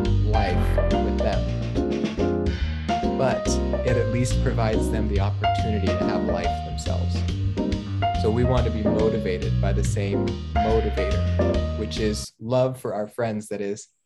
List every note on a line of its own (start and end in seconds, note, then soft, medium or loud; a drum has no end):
0.05 0.46 G1 medium
0.05 kick soft
0.05 ride medium
0.33 0.78 G5 loud
0.33 kick medium
0.33 crash medium
0.48 0.89 F1 loud
0.48 hi-hat pedal soft
0.78 0.91 D5 medium
0.91 1.32 C2 medium
0.91 1.16 G3 medium
0.91 1.16 A#3 medium
0.91 1.16 D4 medium
0.91 1.17 F4 medium
0.91 1.00 F5 medium
0.91 kick soft
0.91 hi-hat pedal medium
0.91 ride medium
1.19 1.72 D5 medium
1.19 ride soft
1.33 1.74 A#1 medium
1.33 kick soft
1.33 ride medium
1.47 snare soft
1.61 snare soft
1.75 2.17 D2 medium
1.75 2.01 G#3 medium
1.75 2.01 C4 medium
1.75 2.02 D4 medium
1.75 2.02 F4 medium
1.75 hi-hat pedal medium
1.91 snare medium
2.04 snare medium
2.18 2.59 F2 medium
2.18 2.44 G#3 medium
2.18 2.44 C4 medium
2.18 2.44 D4 medium
2.18 2.45 F4 medium
2.18 snare soft
2.46 kick medium
2.46 crash medium
2.61 3.02 D#2 medium
2.61 kick soft
2.88 3.33 F5 loud
2.88 snare medium
2.88 ride medium
3.03 3.29 D2 medium
3.03 3.28 G3 medium
3.03 3.29 A#3 medium
3.03 3.29 C4 medium
3.03 3.29 F4 medium
3.03 hi-hat pedal soft
3.31 3.76 D#5 medium
3.31 muted upright bass stroke soft
3.31 ride soft
3.45 3.87 C2 medium
3.45 3.71 G3 medium
3.45 3.72 A#3 medium
3.45 3.72 C4 medium
3.45 3.72 F4 medium
3.45 kick soft
3.45 hi-hat pedal soft
3.45 ride medium
3.73 3.88 D5 medium
3.87 4.30 G#1 medium
3.87 4.69 C5 medium
3.87 kick soft
3.87 ride medium
4.30 4.72 A#1 medium
4.30 kick soft
4.30 hi-hat pedal medium
4.30 ride medium
4.73 5.14 C2 medium
4.73 4.99 F#3 medium
4.73 4.99 C4 medium
4.73 4.99 D4 medium
4.73 5.00 D#4 medium
4.73 kick soft
4.73 ride medium
5.15 5.57 G2 medium
5.15 kick soft
5.15 ride medium
5.44 5.88 F5 loud
5.44 kick soft
5.58 6.00 F2 loud
5.58 kick soft
5.58 hi-hat pedal medium
5.58 ride medium
5.86 6.31 D#5 loud
5.86 snare medium
5.86 ride medium
6.00 6.42 D2 medium
6.00 6.26 G3 medium
6.00 6.26 A#3 medium
6.00 6.27 D4 medium
6.00 6.27 F4 medium
6.00 hi-hat pedal soft
6.28 6.42 D5 medium
6.28 kick medium
6.43 6.85 D#2 medium
6.43 7.25 F5 medium
6.43 kick soft
6.43 ride medium
6.72 kick medium
6.86 7.27 F2 medium
6.86 kick soft
6.86 hi-hat pedal medium
6.86 ride medium
7.15 snare soft
7.28 7.45 G2 medium
7.28 kick soft
7.28 hi-hat pedal soft
7.28 ride medium
7.43 7.57 D#2 medium
7.57 7.71 C#2 medium
7.57 7.70 G3 medium
7.57 7.70 A#3 medium
7.57 7.70 C4 medium
7.57 7.70 D#4 medium
7.57 ride soft
7.72 7.86 G#2 medium
7.72 kick soft
7.72 ride medium
7.86 7.99 G2 soft
8.00 8.13 D#2 medium
8.00 8.40 F5 loud
8.14 8.55 F2 medium
8.14 kick soft
8.14 hi-hat pedal soft
8.14 ride medium
8.43 8.87 D#5 medium
8.43 kick medium
8.57 8.98 D#2 medium
8.57 kick soft
8.57 hi-hat pedal soft
8.57 ride medium
8.85 8.98 F3 medium
8.85 8.97 G#3 medium
8.85 8.98 B3 medium
8.85 8.98 D#4 medium
8.85 9.00 D5 medium
8.99 9.40 C#2 medium
8.99 9.81 C#5 medium
8.99 kick soft
8.99 ride medium
9.42 9.83 B1 medium
9.42 kick soft
9.42 hi-hat pedal medium
9.42 ride medium
9.84 10.25 G#1 medium
9.84 kick soft
9.84 ride medium
10.12 10.25 G3 medium
10.12 10.25 A#3 medium
10.12 10.25 C4 medium
10.12 10.26 F4 medium
10.26 10.67 D#2 medium
10.26 kick soft
10.26 ride medium
10.55 10.99 F5 loud
10.55 kick medium
10.55 crash medium
10.68 11.10 C2 medium
10.68 hi-hat pedal medium
10.97 11.41 D#5 loud
10.97 ride medium
11.11 11.53 F2 medium
11.11 kick soft
11.11 hi-hat pedal medium
11.11 ride medium
11.26 snare soft
11.39 11.52 G3 medium
11.39 11.52 A#3 medium
11.39 11.53 C4 medium
11.39 11.53 F4 medium
11.39 11.48 D5 medium
11.39 snare soft
11.49 11.54 D5 medium
11.54 11.95 D#2 medium
11.54 12.25 D#5 medium
11.54 kick soft
11.54 ride medium
11.96 12.23 C2 medium
11.96 kick soft
11.96 hi-hat pedal medium
11.96 ride medium